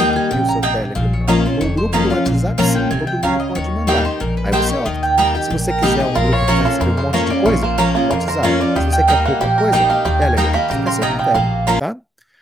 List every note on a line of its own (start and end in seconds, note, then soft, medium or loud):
0.00 0.14 D#2 medium
0.00 0.28 D#3 medium
0.00 0.29 G3 medium
0.00 0.29 A#3 medium
0.00 0.30 D#4 loud
0.00 0.30 G4 medium
0.00 0.15 G5 medium
0.16 0.31 G#5 loud
0.31 0.80 A#1 medium
0.31 0.62 C#3 medium
0.31 0.48 G5 medium
0.49 0.58 A#5 loud
0.62 0.94 C3 medium
0.62 0.72 A#3 medium
0.62 0.73 G4 medium
0.62 0.73 D#5 medium
0.62 0.73 G5 medium
0.95 1.45 A#1 loud
0.95 1.57 A#2 medium
0.95 1.12 F5 medium
1.13 1.28 C#5 medium
1.27 1.45 F3 medium
1.27 1.45 A#3 medium
1.27 1.37 C#4 medium
1.27 1.45 C#4 medium
1.27 1.38 F4 medium
1.27 1.44 F4 loud
1.27 1.38 C#5 loud
1.27 1.45 D#5 medium
1.27 1.38 A#5 loud
1.46 1.61 C#4 soft
1.46 1.60 F4 medium
1.46 1.60 C5 medium
1.61 2.10 F1 medium
1.61 2.23 F2 medium
1.61 1.77 C#5 medium
1.77 1.93 C5 medium
1.93 2.10 F3 medium
1.93 2.10 A#3 medium
1.93 2.02 C#4 medium
1.93 2.10 C#4 medium
1.93 2.03 F4 medium
1.93 2.09 F4 loud
1.93 2.03 C#5 medium
1.93 2.10 D#5 medium
1.93 2.03 A#5 medium
2.10 2.26 C#4 medium
2.10 2.25 F4 medium
2.10 2.24 F5 medium
2.25 2.50 A#1 loud
2.25 2.88 A#2 medium
2.25 2.56 F5 medium
2.58 2.86 A#1 medium
2.58 2.89 F3 medium
2.58 2.89 A#3 medium
2.58 2.68 C#4 loud
2.58 2.89 C#4 medium
2.58 2.68 F4 loud
2.58 2.90 F4 medium
2.58 2.68 C#5 loud
2.58 2.68 A#5 loud
2.58 2.75 A#5 loud
2.75 2.90 G5 medium
2.91 3.19 C2 medium
2.91 3.22 C3 medium
2.91 3.07 G#5 loud
3.07 3.22 G5 medium
3.23 3.51 C#2 medium
3.23 3.54 C#3 medium
3.23 3.33 C#4 medium
3.23 3.33 F4 medium
3.23 3.33 C#5 medium
3.23 3.40 F5 medium
3.23 3.33 A#5 medium
3.40 3.55 D#5 medium
3.55 4.05 D#2 medium
3.55 4.17 D#3 medium
3.55 4.02 C#5 medium
3.87 4.04 G3 medium
3.87 4.04 A#3 medium
3.87 3.98 A#3 medium
3.87 4.05 D#4 loud
3.87 3.98 G4 loud
3.87 4.03 G4 medium
3.87 3.98 D#5 medium
3.87 3.98 G5 loud
4.05 4.21 D#4 medium
4.05 4.20 G4 medium
4.05 4.20 C5 medium
4.20 4.70 A#1 medium
4.20 4.82 A#2 medium
4.20 4.37 A#4 medium
4.37 4.52 B4 medium
4.52 4.69 G3 medium
4.52 4.62 A#3 medium
4.52 4.69 A#3 medium
4.52 4.69 D#4 medium
4.52 4.63 G4 medium
4.52 4.68 G4 loud
4.52 4.69 C5 medium
4.52 4.63 D#5 loud
4.52 4.63 G5 medium
4.69 4.85 D#4 soft
4.69 4.84 G4 medium
4.69 4.85 C#5 medium
4.85 5.35 D#2 medium
4.85 5.48 D#3 medium
4.85 5.02 D#5 medium
5.03 5.17 G5 loud
5.18 5.34 G3 medium
5.18 5.27 A#3 loud
5.18 5.35 A#3 medium
5.18 5.35 D#4 medium
5.18 5.28 G4 loud
5.18 5.34 G4 loud
5.18 5.28 D#5 medium
5.18 5.28 G5 loud
5.18 5.34 A#5 medium
5.35 5.51 D#4 soft
5.35 5.50 G4 medium
5.35 5.80 G5 medium
5.50 5.99 A#1 medium
5.50 6.12 A#2 medium
5.68 5.85 A#4 medium
5.82 5.99 G3 medium
5.82 5.92 A#3 medium
5.82 5.99 A#3 medium
5.82 6.00 D#4 medium
5.82 5.92 G4 medium
5.82 6.01 G4 medium
5.82 5.99 G4 loud
5.82 5.93 D#5 medium
5.82 5.93 G5 medium
6.00 6.16 D#4 soft
6.00 6.15 G4 medium
6.00 6.16 G#4 medium
6.15 6.65 A#1 medium
6.15 6.77 A#2 medium
6.15 6.33 F4 medium
6.15 6.34 A#4 medium
6.32 6.64 F4 medium
6.32 6.57 C#5 loud
6.48 6.64 F3 medium
6.48 6.65 A#3 medium
6.48 6.57 C#4 medium
6.48 6.65 C#4 medium
6.48 6.58 F4 medium
6.48 6.64 F4 medium
6.48 7.78 A#4 medium
6.48 6.58 C#5 medium
6.48 6.58 A#5 medium
6.65 6.81 C#4 soft
6.65 6.80 F4 medium
6.65 6.80 F4 soft
6.65 6.79 A4 medium
6.80 7.29 F2 medium
6.80 7.43 F2 medium
6.80 7.12 F4 medium
6.80 6.97 A#4 medium
6.97 7.43 F3 medium
6.97 7.12 C5 medium
7.13 7.29 F3 medium
7.13 7.30 A#3 medium
7.13 7.23 C#4 medium
7.13 7.30 C#4 loud
7.13 7.23 F4 medium
7.13 7.45 F4 medium
7.13 7.29 F4 medium
7.13 7.23 C#5 medium
7.13 7.30 C#5 medium
7.13 7.23 A#5 medium
7.30 7.62 A#3 medium
7.30 7.46 C#4 soft
7.30 7.45 F4 medium
7.30 7.45 D5 loud
7.45 7.94 A#1 medium
7.45 8.07 A#2 medium
7.45 7.92 F4 medium
7.45 7.63 C#5 medium
7.63 7.95 A#3 medium
7.63 7.78 C5 medium
7.78 7.94 F3 medium
7.78 7.95 A#3 medium
7.78 7.87 C#4 medium
7.78 7.95 C#4 loud
7.78 7.87 F4 loud
7.78 7.94 F4 medium
7.78 8.27 A#4 medium
7.78 7.95 A#4 medium
7.78 7.88 C#5 loud
7.78 7.88 A#5 loud
7.95 8.60 A#3 medium
7.95 8.11 C#4 soft
7.95 8.10 F4 medium
7.95 8.11 G#4 medium
8.10 8.59 F2 medium
8.10 8.72 F2 medium
8.10 8.42 F4 medium
8.10 8.28 A#4 medium
8.28 9.08 A#4 medium
8.28 8.43 C5 medium
8.43 8.59 F3 medium
8.43 8.60 A#3 loud
8.43 8.52 C#4 medium
8.43 8.60 C#4 medium
8.43 8.76 F4 medium
8.43 8.53 F4 medium
8.43 8.59 F4 loud
8.43 8.53 C#5 medium
8.43 8.60 C#5 medium
8.43 8.53 A#5 medium
8.60 9.25 A#3 medium
8.60 8.76 C#4 medium
8.60 8.75 F4 medium
8.60 8.75 D5 medium
8.75 9.24 D#2 medium
8.75 9.38 D#3 medium
8.75 9.41 G4 medium
8.75 8.92 D#5 medium
8.93 9.08 G5 loud
9.07 9.39 G3 medium
9.07 9.17 A#3 medium
9.07 9.39 A#3 medium
9.07 9.40 D#4 medium
9.07 9.17 G4 loud
9.07 9.40 G4 medium
9.07 9.57 A#4 medium
9.07 9.17 D#5 loud
9.07 9.25 F5 medium
9.07 9.18 G5 loud
9.25 9.89 A#3 medium
9.25 9.40 F#5 medium
9.40 9.89 A#1 medium
9.40 10.02 A#2 medium
9.40 9.87 G4 medium
9.40 9.87 G5 loud
9.58 10.37 A#4 medium
9.72 9.89 G3 medium
9.72 9.82 A#3 medium
9.72 9.90 A#3 medium
9.72 10.19 D#4 medium
9.72 9.90 D#4 medium
9.72 9.82 G4 medium
9.72 9.89 G4 loud
9.72 9.82 D#5 medium
9.72 9.82 G5 medium
9.90 10.54 A#3 medium
9.90 10.05 D#4 soft
9.90 10.05 G4 medium
9.90 10.04 F5 medium
10.05 10.54 D#2 medium
10.05 10.67 D#3 medium
10.05 10.51 G4 medium
10.05 10.21 G5 medium
10.22 10.36 G#5 loud
10.37 10.54 G3 medium
10.37 10.47 A#3 medium
10.37 10.54 A#3 medium
10.37 10.54 D#4 medium
10.37 10.47 G4 medium
10.37 10.54 G4 medium
10.37 10.87 A#4 medium
10.37 10.47 D#5 loud
10.37 10.47 G5 loud
10.37 10.53 A#5 medium
10.53 11.19 A#3 medium
10.53 10.70 D#4 soft
10.53 10.70 G4 medium
10.53 10.68 B5 loud
10.68 11.19 A#1 medium
10.68 11.01 C#3 medium
10.68 11.16 G4 medium
10.68 10.86 A#5 medium
10.86 11.80 A#4 medium
10.86 11.01 C6 loud
11.01 11.34 C3 medium
11.01 11.12 A#3 medium
11.01 11.35 D#4 medium
11.01 11.12 G4 medium
11.01 11.12 D#5 medium
11.01 11.12 G5 medium
11.01 11.18 A#5 medium
11.19 11.34 A#3 medium
11.19 11.34 G5 medium
11.34 11.80 A#1 loud
11.34 11.80 A#2 medium
11.34 11.80 A#3 medium
11.34 11.80 F5 medium
11.67 11.80 F3 medium
11.67 11.80 A#3 medium
11.67 11.77 C#4 loud
11.67 11.80 C#4 medium
11.67 11.77 F4 medium
11.67 11.80 F4 medium
11.67 11.80 F4 loud
11.67 11.77 C#5 medium
11.67 11.77 A#5 loud